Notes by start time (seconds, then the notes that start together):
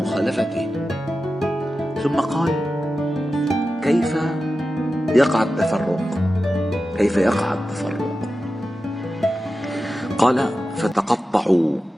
Already playing: A2 E4 F#4
0.05 D4
0.12 E5
0.21 E4
0.38 C#5 E5
0.56 E4
0.74 E3
0.90 C#3 C#5
1.07 E4
1.23 F#4
1.41 E4 G#4
1.60 D4
1.79 E4
1.96 A3 A4
2.13 E4
2.30 C#4
2.46 D3 A#4
2.65 D4
2.83 E4
2.98 D4
3.16 C4
3.33 D4
3.50 A#3 G5
3.67 D4
3.85 A#3
4.02 D#3 F#5
4.21 C4
4.41 D#4
4.59 C4
4.77 B3
4.92 C4
5.08 A4 D#5
5.26 C4
5.45 A3
5.61 E3 E5
5.79 G#3
5.98 G#3 B3
6.15 F#2
6.35 A3
6.44 D5
6.54 A3 D4
6.72 E2 B4
6.93 G#3
7.14 G#3 D4
7.33 A2 B4
7.56 C#4
7.77 D4
7.99 C#4 A4
8.21 B3
8.43 C#4
8.62 A3
8.84 C#4
9.03 E3
9.23 A2 E5
9.45 C#4
9.62 D4
9.83 C#4
10.02 B3
10.10 C#5
10.21 C#4
10.38 A4 C#5
10.57 C#4
10.77 E3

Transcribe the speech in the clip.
مخالفته. ثم قال كيف يقع التفرق؟ كيف يقع التفرق؟ قال فتقطعوا